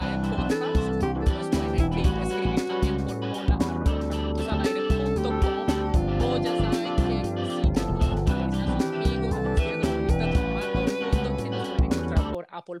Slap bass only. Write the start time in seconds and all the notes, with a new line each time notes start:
Already playing: C2
0.38 B1
0.75 C2
1.02 C2
1.54 D2
1.78 E1
2.05 A1
2.45 A1
2.82 C#2
3.08 A2
3.48 A1
3.60 E2
3.86 D2
4.52 D2
4.90 C2
5.15 D2
5.68 D2
5.94 G1
6.20 G1
6.59 G1
6.98 C2
7.24 G2
7.64 G1
7.74 G1
7.89 F1
8.01 E1
8.15 G1
8.27 C2
8.67 B1
9.05 C2
9.31 C2
9.83 D2
10.09 E1
10.34 A1
10.74 A1
11.13 C#2
11.39 A2
11.79 A1
11.91 E2
12.16 D2